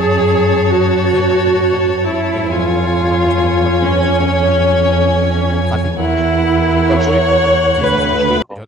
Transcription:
Already playing: F#2 G#4 C#5 A5
0.70 F#4
2.07 E4
2.49 F2 F4 C#5 G#5
3.82 C#4
4.24 C#4
6.00 E2 E4 A#4 F#5
6.97 C#5
7.83 D2 B4

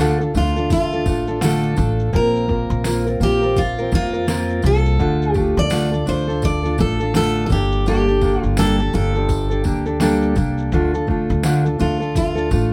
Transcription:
Already playing: D2
0.00 D3 A3 D4 F4 A4
0.20 D4 F4 A4, shaker
0.34 D2 A3 D4 F4 A4, tambourine
0.56 D4 F4 A4, shaker
0.70 F4, kick, tambourine, shaker
0.92 D4 F4 A4, shaker
1.06 A1 A3 D4 F4 A4, kick, tambourine
1.27 D4 F4 A4, shaker
1.41 D3 A3 D4 F4 A4, snare, tambourine, shaker
1.63 shaker
1.76 A1 A3 D4 F4 A4, kick, tambourine, shaker
1.99 shaker
2.13 A#1 A#3 C4 F4 A#4, kick, shaker
2.35 shaker
2.48 A#3 C4 F4 A#4, kick
2.70 A#1, shaker
2.84 A#3 C4 F4 A#4, snare, tambourine, shaker
3.06 C4 F4 A#4, shaker
3.20 A#1 A#3 C4 F4 G4 A#4, tambourine
3.42 C4 F4 A#4, shaker
3.56 F4, kick, tambourine, shaker
3.78 C4 F4 A#4, shaker
3.92 F2 A#3 C4 F4 A#4, kick, tambourine
4.13 C4 F4 A#4, shaker
4.27 A#3 C4 F4 A#4, snare, tambourine, shaker
4.49 shaker
4.62 C2 A#3 C4 F4 A4, tambourine, shaker
4.85 shaker
4.99 D2 D3 A3 D4 F4 A4, kick, shaker
5.22 shaker
5.34 A3 D4 F4 G4 A4, kick, tambourine
5.57 D2 D5, shaker
5.70 D3 A3 D4 F4 A4, snare, tambourine, shaker
5.91 D4 F4 A4, shaker
6.06 D2 A3 D4 F4 A4 C5, tambourine
6.28 D4 F4 A4, shaker
6.42 D5, kick, tambourine, shaker
6.63 D4 F4 A4, shaker
6.78 A1 A3 D4 F4 A4, kick, tambourine
7.00 D4 F4 A4, shaker
7.14 D3 A3 D4 F4 A4, snare, tambourine, shaker
7.35 shaker
7.46 A4, tambourine
7.50 G1 A#3 D4 G4 A4, kick, shaker
7.72 shaker
7.86 G3 A#3 D4 G4 A4, tambourine, shaker
8.08 D4 G4 A4, shaker
8.21 A#3 D4 G4 A4, kick, snare, tambourine
8.42 G1 F4, shaker
8.57 G3 A#3 D4 G4 A4, snare, tambourine, shaker
8.79 D4 G4 A4, shaker
8.93 G1 A#3 D4 G4 A4, tambourine, shaker
9.15 D4 G4 A4, shaker
9.29 kick, tambourine, shaker
9.50 D4 G4 A4, shaker
9.64 D2 A#3 D4 G4 A4, kick, tambourine
9.86 D4 G4 A4, shaker
10.00 G3 A#3 D4 G4 A4, snare, tambourine, shaker
10.22 shaker
10.35 C2 A#3 D4 G4 A4, kick, tambourine, shaker
10.58 shaker
10.72 D2 D3 A3 D4 F4 A4, kick, shaker
10.94 D4 F4 A4, shaker
11.07 A3 D4 F4 A4, kick
11.30 D2, shaker
11.43 D3 A3 D4 F4 A4, snare, tambourine, shaker
11.65 D4 F4 A4, shaker
11.79 D2 A3 D4 F4 A4, tambourine
12.00 D4 F4 A4, shaker
12.15 F4, kick, tambourine, shaker
12.35 D4 F4 A4, shaker
12.50 A1 A3 D4 F4 A4, kick, tambourine

